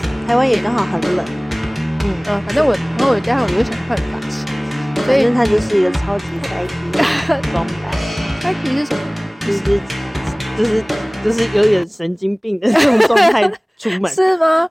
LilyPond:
<<
  \new Staff \with { instrumentName = "Picked electric bass" } { \clef bass \time 4/4 \key e \mixolydian \tempo 4 = 122 d,8 d,8 d,8 d,8 d,8 d,8 a,8 dis,8 | e,,8 e,,8 b,,8 e,,8 e,,8 e,,8 d,8 e,,8 | d,8 d,8 d,8 d,8 d,8 d,8 a,8 fis,8 | e,,8 e,,8 b,,8 e,,8 e,,8 e,,8 d,8 gis,,8 |
a,,8 a,,8 a,,4 a,,4 a,,8 c,8 | c,8 c,8 c,8 c,8 c,8 c,8 c,8 fis,,8 | }
  \new DrumStaff \with { instrumentName = "Drums" } \drummode { \time 4/4 <bd cymr>8 cymr8 cymr8 cymr8 <cymr sn>8 cymr8 <bd cymr>16 bd16 cymr8 | <bd cymr>8 cymr8 cymr8 cymr8 <cymr sn>8 cymr16 sn16 <bd cymr>16 bd16 cymr8 | <bd cymr>8 cymr8 cymr8 cymr8 <cymr sn>8 cymr8 <bd cymr>16 bd16 cymr8 | <bd cymr>8 cymr8 cymr8 cymr8 <cymr sn>8 cymr8 <bd cymr>16 bd16 cymr8 |
<cymc bd>8 <bd cymr>16 bd16 cymr8 cymr8 <cymr sn>8 cymr8 cymr8 <bd cymr>8 | cymr8 <bd cymr>16 bd16 cymr8 cymr8 <cymr sn>8 cymr8 cymr8 cymr8 | }
>>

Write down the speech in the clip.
台湾也刚好很冷，嗯呃，反正我，然后我加上我又想换发型，所以反正它就是一个超级 psyche 的 装扮，Psyche 是什么？就是就是就是有点神经病的 这种状态出门， 是吗？